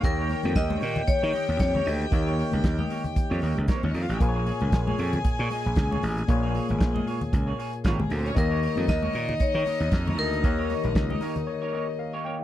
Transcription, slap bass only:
X:1
M:4/4
L:1/16
Q:"Swing 16ths" 1/4=115
K:Ebmix
V:1 name="Slap bass" clef=bass
E,,3 F,, E,,2 B,,2 z E, z E,, F,,2 =D,,2 | E,,3 D,, E,,2 z3 F,, E,, D,, z E,, F,, =A,,, | B,,,3 D,, B,,,2 F,,2 z B,, z B,,, D,,2 =A,,,2 | B,,,3 A,,, B,,,2 z2 D,,2 z2 A,,,2 =D,,2 |
E,,3 F,, E,,2 B,,2 z E, z E,, F,,2 =D,,2 | E,,3 B,,, D,,2 z8 z2 |]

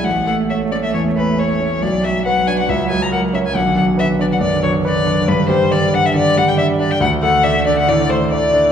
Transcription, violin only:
X:1
M:4/4
L:1/16
Q:1/4=138
K:Bdor
V:1 name="Violin"
f2 f2 e2 d e c2 B2 c4 | d2 e2 f2 g f e2 g ^a f2 e g | f2 f2 e2 d f d2 c2 d4 | [K:Dmix] B2 c2 d2 f e d2 f g e2 d g |
f2 f2 e2 d f d2 c2 d4 |]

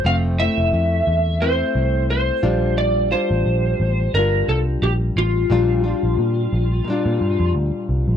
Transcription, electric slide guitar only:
X:1
M:4/4
L:1/8
Q:"Swing 16ths" 1/4=88
K:Bblyd
V:1 name="Electric slide guitar"
f e3 c2 c2 | d c3 B A G F- | F6 z2 |]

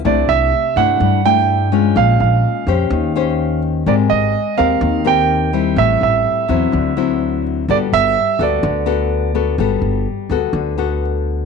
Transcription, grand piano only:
X:1
M:4/4
L:1/8
Q:1/4=126
K:G
V:1 name="Grand piano"
d e2 f2 g3 | =f f6 z | d _e2 =f2 g3 | e e6 z |
d e2 d4- d- | d6 z2 |]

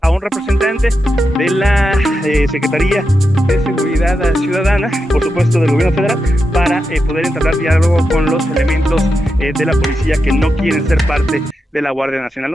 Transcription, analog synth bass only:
X:1
M:4/4
L:1/16
Q:"Swing 16ths" 1/4=104
K:Cm
V:1 name="Analog synth bass" clef=bass
C,, z2 C,, z G,,,3 C,, z2 C,, z C,, z2 | G,,, z2 G,,, z G,,3 G,,, z2 G,,, z G,,, z2 | B,,, z2 B,,, z B,,3 B,,, z2 B,,, z B,,, z2 | F,,, z2 F,,, z F,,3 E,,, z2 C,,2 F,,,3 |
C,, z2 C,, z G,,,3 C,, z2 C,, z C,, z2 |]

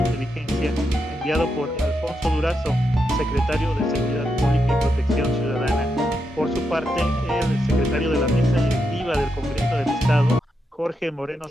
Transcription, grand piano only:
X:1
M:3/4
L:1/16
Q:"Swing" 1/4=139
K:Ebm
V:1 name="Grand piano"
z8 g2 =g2 | ^g2 =B2 ^d2 ^f2 g2 =e2 | g2 =a2 c'2 _a2 =a3 z | z2 [Gg]2 [Adfa]2 [Bdfb]2 z4 |
z2 [Gg]2 [A=dfa]2 [Bdfb]2 z4 | z2 [=cf=g=c']2 [=d=d']2 [Bfgb]2 z4 | z2 c2 d2 _f2 =f2 g2 | a2 d2 f2 a2 b2 d'2 |]
V:2 name="Grand piano"
z4 [G,B,DF]6 z2 | [^G,=B,^D^F]2 z8 z2 | z8 z2 [A,B,DF]2- | [A,B,DF]4 z6 [A,B,=DF]2- |
[A,B,=DF]4 z6 [=G,B,=CF]2- | [=G,B,=CF]4 z6 [A,_CEF]2- | [A,CEF]4 [A,CEF]6 z2 | z8 z2 [A,B,=DF]2 |]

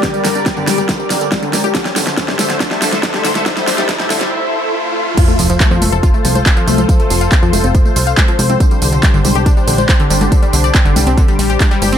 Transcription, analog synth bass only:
X:1
M:4/4
L:1/16
Q:1/4=140
K:F
V:1 name="Analog synth bass" clef=bass
z2 G,,,2 z G,, G,,, G,,,2 z G,,,2 z2 G,,,2 | z2 A,,,2 z A,, A,,, A,,,2 z A,,,2 z2 A,,,2 | z2 A,,,2 z A,, A,,, A,,, z8 | z2 F,,,2 z F,, F,,, F,,,2 z C,,2 z2 C,,2 |
z2 F,,,2 z F,, F,,, F,,,2 z C,,2 z2 C,,2 | z2 C,,2 z G,,, C,, C,,2 z B,,,2 z2 G,,,2 | z2 C,,2 z G,,, C,, C,,2 z B,,,2 z2 G,,,2 |]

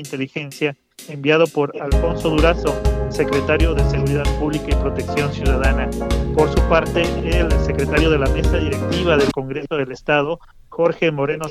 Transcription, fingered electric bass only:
X:1
M:4/4
L:1/8
Q:"Swing" 1/4=129
K:Ab
V:1 name="Fingered electric bass" clef=bass
z8 | A,,,2 B,,,2 C,, A,,, F,,, C,, | D,,2 A,,,2 F,,,2 G,,, =A,,, | B,,,2 D,,2 A,,, C,, D,,2 |
E,,2 D,,2 F,, G,, E,, G,,, |]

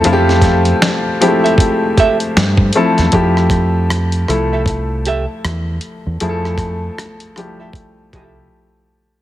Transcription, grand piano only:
X:1
M:4/4
L:1/8
Q:"Swing 16ths" 1/4=78
K:F
V:1 name="Grand piano"
[F,A,CEFG]3 [F,_A,=A,CEG]4 [F,A,CEA] | [F,A,EG]3 [F,A,EA]4 z | [F,A,E_A=A]3 [F,G,A,EG]2 [F,A,EG]3 |]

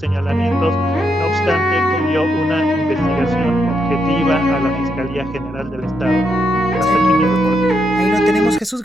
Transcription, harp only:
X:1
M:3/4
L:1/16
Q:1/4=63
K:F#
V:1 name="Harp"
[Geac']12- | [Geac']12 | z12 |]
V:2 name="Harp"
F,, A, E A, C G, C B, C B, C G, | A,,, A, E A, C G, C B, C B, C G, | B,,, A, E A, D F, D C D C D F, |]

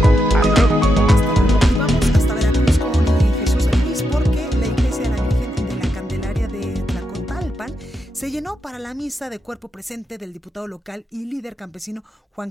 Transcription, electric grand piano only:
X:1
M:4/4
L:1/16
Q:1/4=114
K:Blyd
V:1 name="Electric grand piano"
[Bb]3 [dd']3 [cc']2 [Bb]4 z4 | z16 | z16 | z16 |
z16 |]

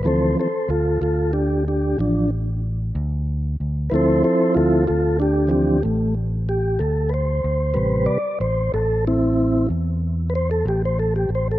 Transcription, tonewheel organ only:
X:1
M:12/8
L:1/16
Q:3/8=62
K:Ddor
V:1 name="Tonewheel organ"
[ABc]2 [Ac]2 [FA]2 [FA]2 [DG]2 [DG]2 [F,D]2 z8 z2 | [ABc]2 [Ac]2 [FA]2 [FA]2 [DG]2 [DG]2 A,2 z2 G2 A2 [Bc]4- | [Bc]2 d2 c2 A2 [CE]4 z4 [Bc] A G c A G c A |]
V:2 name="Tonewheel organ" clef=bass
[E,F,C]2 z16 z6 | [F,CE]6 z4 [E,F,C]2 z12 | [C,G,B]2 z16 z6 |]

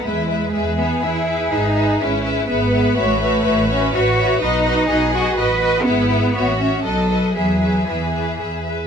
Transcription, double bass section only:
X:1
M:3/4
L:1/8
Q:1/4=123
K:E
V:1 name="Double bass section" clef=bass
E,,2 E,,2 E,,2 | G,,,2 G,,,2 G,,,2 | A,,,2 A,,,2 A,,,2 | B,,,2 B,,,2 A,,,2 |
G,,,2 A,,,2 B,,,2 | E,,2 E,,2 E,,2 |]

